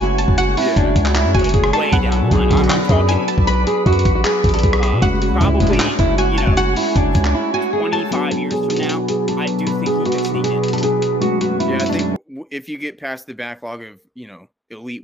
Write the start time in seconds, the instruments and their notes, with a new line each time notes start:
Already playing: 808-style bass F#1, tine electric piano G#3 A3 C#4 F#4, ambient pad F#4 G#4 C#5 G#5
0.00 nylon-string guitar F#4, synth pluck G#5
0.18 synth pluck A5, closed hi-hat
0.28 808-style bass F#1, kick
0.38 nylon-string guitar F#4, synth pluck F#5, closed hi-hat
0.57 nylon-string guitar E4, open hi-hat
0.76 808-style bass F#1, nylon-string guitar D4, kick, closed hi-hat
0.96 808-style bass C#2, kick, closed hi-hat
1.05 nylon-string guitar D4, clap
1.15 nylon-string guitar E4, clap, closed hi-hat
1.25 808-style bass F#2
1.34 808-style bass F#1, nylon-string guitar F#4, synth pluck G#5, kick, closed hi-hat
1.39 closed hi-hat
1.44 closed hi-hat
1.49 closed hi-hat
1.54 808-style bass F#1, nylon-string guitar G#4, kick, closed hi-hat
1.64 cross-stick
1.73 nylon-string guitar A4, synth pluck A5, cross-stick, closed hi-hat
1.91 808-style bass B1, tine electric piano F#3 B3 D4 F#4, ambient pad B4 D5 B5, nylon-string guitar B4, synth pluck F#5, kick, closed hi-hat
2.12 nylon-string guitar A4, closed hi-hat
2.22 808-style bass B2
2.31 analog polysynth B1 F#2 D3, 808-style bass B1, nylon-string guitar G#4, kick, closed hi-hat
2.51 analog polysynth B1 F#2 D3, 808-style bass B1, kick, closed hi-hat
2.57 nylon-string guitar F#4, closed hi-hat
2.64 closed hi-hat
2.70 clap, closed hi-hat
2.89 808-style bass F#2, nylon-string guitar G#4, kick, closed hi-hat
3.09 nylon-string guitar A4, synth pluck G#5, closed hi-hat
3.28 synth pluck A5, closed hi-hat
3.38 808-style bass B1, kick
3.47 nylon-string guitar B4, synth pluck B5, closed hi-hat
3.67 nylon-string guitar G#4, closed hi-hat
3.86 808-style bass F#2, nylon-string guitar F#4, kick, closed hi-hat
3.93 closed hi-hat
3.99 closed hi-hat
4.05 808-style bass A1, kick, closed hi-hat
4.15 nylon-string guitar F#4
4.24 nylon-string guitar G#4, clap, closed hi-hat
4.44 808-style bass A1, kick, closed hi-hat
4.49 closed hi-hat
4.54 nylon-string guitar A4, closed hi-hat
4.59 closed hi-hat
4.63 808-style bass B1, nylon-string guitar G#4, kick, closed hi-hat
4.73 cross-stick
4.83 cross-stick, closed hi-hat
4.93 808-style bass B2
5.01 808-style bass F#1, tine electric piano G#3 A3 C#4 F#4, nylon-string guitar F#4, ambient pad F#4 G#4 C#5 G#5, synth pluck F#5, kick, closed hi-hat
5.21 nylon-string guitar F#4, closed hi-hat
5.31 808-style bass C#2
5.40 analog polysynth A1 G#2 C#3, 808-style bass C#2, nylon-string guitar E4, kick, closed hi-hat
5.60 808-style bass F#1, analog polysynth C#2 A2 G#3, kick, closed hi-hat
5.67 nylon-string guitar D4, closed hi-hat
5.73 closed hi-hat
5.80 clap, closed hi-hat
5.99 808-style bass F#1, nylon-string guitar E4, kick, closed hi-hat
6.18 nylon-string guitar F#4, synth pluck G#5, closed hi-hat
6.38 synth pluck A5, closed hi-hat
6.47 808-style bass F#1, kick
6.57 nylon-string guitar F#4, synth pluck F#5, closed hi-hat
6.76 nylon-string guitar E4, open hi-hat
6.96 808-style bass F#1, nylon-string guitar D4, kick, closed hi-hat
7.15 808-style bass C#2, kick, closed hi-hat
7.25 nylon-string guitar D4, clap
7.34 nylon-string guitar E4
7.54 nylon-string guitar F#4, synth pluck G#5
7.73 nylon-string guitar G#4
7.92 nylon-string guitar A4, synth pluck A5
8.11 ambient pad B2 F#3 D4 B4, tine electric piano F#3 B3 D4 F#4, nylon-string guitar B4, closed hi-hat
8.31 nylon-string guitar A4, closed hi-hat
8.51 nylon-string guitar G#4, closed hi-hat
8.70 closed hi-hat
8.76 nylon-string guitar F#4, closed hi-hat
8.83 closed hi-hat
8.89 closed hi-hat
9.08 nylon-string guitar G#4, closed hi-hat
9.28 nylon-string guitar A4, closed hi-hat
9.47 closed hi-hat
9.67 nylon-string guitar B4, closed hi-hat
9.86 nylon-string guitar G#4, closed hi-hat
10.05 nylon-string guitar F#4, closed hi-hat
10.12 closed hi-hat
10.18 closed hi-hat
10.25 closed hi-hat
10.34 nylon-string guitar F#4
10.43 nylon-string guitar G#4, closed hi-hat
10.64 closed hi-hat
10.68 closed hi-hat
10.73 nylon-string guitar A4, closed hi-hat
10.78 closed hi-hat
10.83 nylon-string guitar G#4, closed hi-hat
11.02 closed hi-hat
11.20 ambient pad F#2 C#4 G#4, tine electric piano G#3 A3 C#4 F#4, nylon-string guitar F#4, closed hi-hat
11.41 nylon-string guitar F#4, closed hi-hat
11.60 nylon-string guitar E4, closed hi-hat
11.80 closed hi-hat
11.86 nylon-string guitar D4, closed hi-hat
11.93 closed hi-hat
11.99 closed hi-hat